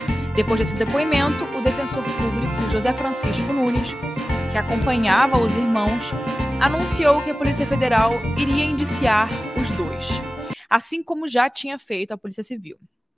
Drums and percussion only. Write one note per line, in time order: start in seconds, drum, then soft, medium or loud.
0.08 kick medium
0.08 snare medium
0.08 low agogo medium
0.35 snare soft
0.48 snare medium
0.48 low agogo medium
0.61 kick medium
0.61 high conga medium
0.75 snare soft
0.86 snare medium
0.86 low agogo medium
1.13 kick medium
1.13 snare medium
1.13 muted conga soft
1.13 high conga medium
1.13 low agogo medium
1.27 snare medium
1.38 muted conga soft
1.66 kick medium
1.66 snare medium
1.66 low agogo medium
1.92 muted conga soft
1.92 high conga medium
2.07 snare medium
2.18 kick medium
2.18 snare medium
2.18 muted conga soft
2.18 low agogo medium
2.43 high conga medium
2.58 snare medium
2.58 low agogo medium
2.72 kick medium
2.98 low agogo medium
3.23 kick medium
3.23 snare medium
3.23 muted conga soft
3.23 low conga medium
3.23 low agogo medium
3.38 snare medium
3.50 muted conga soft
3.65 snare soft
3.75 kick medium
3.75 snare medium
3.75 high conga medium
3.75 low agogo medium
4.02 muted conga soft
4.02 high conga medium
4.17 snare medium
4.28 kick medium
4.28 snare medium
4.28 muted conga soft
4.28 low agogo medium
4.68 snare medium
4.68 low agogo medium
4.81 kick medium
4.81 high conga medium
4.96 snare soft
5.08 snare medium
5.08 low agogo medium
5.34 kick medium
5.34 snare medium
5.34 muted conga soft
5.34 high conga medium
5.34 low agogo medium
5.48 snare medium
5.60 muted conga soft
5.86 kick loud
5.86 snare medium
5.86 low agogo medium
6.12 muted conga soft
6.12 high conga medium
6.27 snare medium
6.39 kick medium
6.39 snare medium
6.39 muted conga soft
6.39 low agogo medium
6.66 high conga medium
6.80 snare medium
6.80 low agogo medium
6.92 kick medium
7.19 low agogo medium
7.45 kick medium
7.45 snare medium
7.45 muted conga soft
7.45 low conga medium
7.45 low agogo medium
7.58 snare medium
7.72 muted conga soft
7.72 low conga medium
7.98 kick medium
7.98 snare medium
7.98 high conga medium
7.98 low agogo medium
8.25 muted conga soft
8.25 high conga medium
8.37 snare medium
8.51 kick medium
8.51 snare medium
8.51 low agogo medium
8.77 snare soft
8.77 muted conga soft
8.91 snare medium
8.91 low agogo medium
9.03 kick medium
9.03 high conga medium
9.31 snare medium
9.31 muted conga soft
9.31 high conga medium
9.31 low agogo medium
9.57 kick medium
9.57 snare medium
9.57 muted conga soft
9.57 low agogo medium
9.70 snare medium
10.10 kick medium
10.10 snare medium
10.10 high conga medium
10.10 low agogo medium
10.50 snare medium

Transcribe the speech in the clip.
Depois desse depoimento, o defensor público José Francisco Nunes, que acompanhava os irmãos, anunciou que a Polícia Federal iria indiciar os dois, assim como já tinha feito a Polícia Civil.